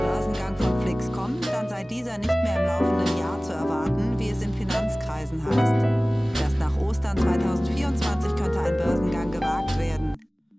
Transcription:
Already playing: upright bass F#1, grand piano A3 C#4 D#4 E4 F#4 A4 C#5 D#5 E5 F#5
0.33 snare
0.59 upright bass B1, grand piano A3 B3 D#4 F#4, brush sweep, snare
1.42 snare, hi-hat pedal
1.47 grand piano D#5
2.23 upright bass E2, brush sweep, snare
2.29 grand piano E5
2.56 grand piano D5
2.80 grand piano G3 B3 D4 F#4
3.06 snare, hi-hat pedal
3.60 grand piano D4 E4 G4
3.86 upright bass B1, brush sweep
4.70 snare, hi-hat pedal
4.74 grand piano E5
5.46 grand piano G3 B3
5.51 upright bass A1, grand piano C4, brush sweep, snare
5.57 grand piano E4 F#5
5.83 grand piano E5
6.33 upright bass C#2, snare, hi-hat pedal
7.17 upright bass D2, grand piano F#3 A#3 C4, brush sweep, snare
7.22 grand piano F4
8.01 grand piano F#4, snare, hi-hat pedal
8.23 grand piano G#4
8.45 grand piano A#4
8.65 grand piano C5
8.83 upright bass G1, grand piano F#3 A3 B3, brush sweep
8.88 grand piano D4
9.42 grand piano G5
9.66 upright bass F#1, snare, hi-hat pedal

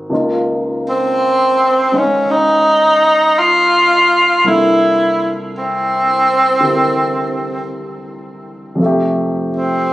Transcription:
Already playing: grand piano D#3 C4 F#4
0.09 grand piano C#2 C#3 A#3 D#4
0.14 grand piano F4
0.89 tenor saxophone C4
1.92 grand piano C#3 G#3 C#4 D#4
1.97 tenor saxophone C#4
2.31 tenor saxophone D#4
3.39 tenor saxophone F4
4.44 grand piano C2 C3 A#3 D4 E4, tenor saxophone E4
4.48 grand piano A4
5.58 tenor saxophone C4
6.60 grand piano D3 C4 E4 G4 A#4
8.75 grand piano F2 C3
8.81 grand piano A3 E5
8.86 grand piano G4
9.56 tenor saxophone C4

